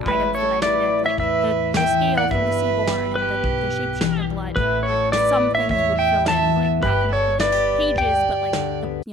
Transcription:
<<
  \new Staff \with { instrumentName = "Pedal steel guitar" } { \time 4/4 \key a \mixolydian \tempo 4 = 106 b'8 cis''8 d''8. e''16 e''4 g''8. fis''16 | e''4. b'2 r8 | b'8 cis''8 d''8. e''16 e''8 g''8 a''8. r16 | b'8 cis''8 d''4 g''4. r8 | }
  \new Staff \with { instrumentName = "Fiddle" } { \time 4/4 \key a \mixolydian e'8 a'8 b'8. cis''16 b'4 e''8. d''16 | b'4. g'2 r8 | e'8 a'8 b'8. cis''16 cis''8 e''8 e''8. r16 | g'8 a'8 b'4 d''4. r8 | }
  \new Staff \with { instrumentName = "Steel-string acoustic guitar" } { \clef bass \time 4/4 \key a \mixolydian << { r4 e'2~ e'8 b8 | r4 g'2~ g'8 g8 | r4 e'2~ e'8 b8 | r4 e'16 g'2~ g'16 b8 | } \\ { a,2. e4 | g,2. e4 | a,2. e4 | g,2. d4 | } >> }
  \new Staff \with { instrumentName = "Upright bass" } { \clef bass \time 4/4 \key a \mixolydian a,,2 e,2 | g,,2 b,,2 | a,,2 e,2 | g,,2 d,2 | }
  \new DrumStaff \with { instrumentName = "Drums" } \drummode { \time 4/4 bd4 sn4 bd4 sn4 | bd4 sn4 bd4 sn4 | bd4 sn4 bd4 sn4 | bd4 sn4 bd4 sn4 | }
>>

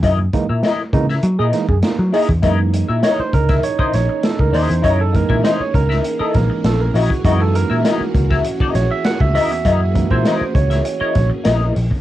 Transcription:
<<
  \new Staff \with { instrumentName = "Clean electric guitar" } { \time 4/4 \key fis \mixolydian \tempo 4 = 100 <e' ais' dis''>16 r8 <e' ais' e''>16 <e' ais' dis''>16 r8 <e' ais' e''>16 r16 <e' ais' dis''>16 r4 <e' ais' dis''>16 r16 | <e' ais' dis''>16 r8 <e' ais' e''>16 <e' ais' dis''>16 r8 <e' ais' e''>16 r16 <e' ais' dis''>16 r4 <e' ais' dis''>16 r16 | <e' ais' dis''>16 r8 <e' ais' e''>16 <e' ais' dis''>16 r8 <e' ais' e''>16 r16 <e' ais' dis''>16 r4 <e' ais' dis''>16 r16 | <e' ais' dis''>16 r8 <e' ais' e''>16 <e' ais' dis''>16 r8 <e' ais' e''>16 r16 <e' ais' dis''>16 r4 <e' ais' dis''>16 r16 |
<e' ais' dis''>16 r8 <e' ais' e''>16 <e' ais' dis''>16 r8 <e' ais' e''>16 r16 <e' ais' dis''>16 r8 <e' ais' dis''>8 r8 | }
  \new Staff \with { instrumentName = "Trombone" } { \time 4/4 \key fis \mixolydian r2 r16 gis'16 r16 gis'16 r8 gis'8 | dis'1~ | dis'2.~ dis'8 r8 | fis'1~ |
fis'2.~ fis'8 r8 | }
  \new Staff \with { instrumentName = "Tine electric piano" } { \time 4/4 \key fis \mixolydian r16 <ais dis'>16 <e gis ais dis'>16 r8. <e gis ais dis'>16 r16 <ais dis'>16 r16 <e gis ais dis'>16 r16 <ais dis'>16 r16 <ais dis'>16 r16 | r4 cis''16 bis'16 ais'8 cis''16 bis'16 cis''8 a'16 ais'16 bis'8 | cis''16 a'16 ais'8 bis'16 cis''16 ais'8. a'16 ais'8 a'16 ais'16 fis'8 | fis'16 a'16 ais'4. r8 cis''16 e''16 fis''16 e''16 e''8~ |
e''8. bis'8. cis''8. cis''8 r4 r16 | }
  \new Staff \with { instrumentName = "Tine electric piano" } { \time 4/4 \key fis \mixolydian r1 | <e gis ais dis'>8 r2. r8 | r8 <e gis ais dis'>8 r4. <e gis ais dis'>8 r4 | <e gis ais dis'>4. r2 r8 |
r8 <e gis ais dis'>8 r2. | }
  \new Staff \with { instrumentName = "String machine" } { \time 4/4 \key fis \mixolydian r1 | <e ais cis' gis'>1~ | <e ais cis' gis'>1~ | <e ais cis' gis'>1~ |
<e ais cis' gis'>1 | }
  \new Staff \with { instrumentName = "Picked electric bass" } { \clef bass \time 4/4 \key fis \mixolydian fis,8 r16 ais,16 r8 cis8 fis16 ais,16 r16 fis,16 r16 fis16 r16 e,16 | fis,8. ais,16 r8 cis,8 r8 ais,,16 r8 cis,16 dis,16 e,16 | fis,8. ais,16 r8 cis,8 r8 ais,,16 r16 ais,,8 ais,,16 r16 | fis,8. ais,16 r8 cis,8 r8 ais,,16 r8 cis,16 dis,16 e,16 |
fis,8. ais,16 r8 cis,8 r8 ais,,16 r16 ais,,8 ais,,16 r16 | }
  \new DrumStaff \with { instrumentName = "Drums" } \drummode { \time 4/4 <hh bd>8 <hh bd>8 <hh sn>8 <hh bd>16 sn16 hh8 <hh sn>16 bd16 <hh sn>8 hho16 <hh bd>16 | <hh bd>8 hh8 <hh sn>8 <hh bd>16 <hh bd sn>16 hh16 bd16 <hh sn>8 <hh sn>16 bd16 hho16 hh16 | <hh bd>8 <hh bd>16 bd16 <hh sn>8 <hh bd>16 sn16 hh8 <hh bd sn>8 <hh sn>8 hho16 <hh bd>16 | <hh bd>8 hh8 <hh sn>8 <hh bd>16 <bd sn>16 hh16 bd16 <hh sn>8 <hh sn>16 bd16 hho16 hh16 |
<hh bd>8 <hh bd>16 bd16 <hh sn>8 <hh bd>16 <hh sn>16 hh8 <hh bd sn>8 <hh sn>8 hho16 <hh bd>16 | }
>>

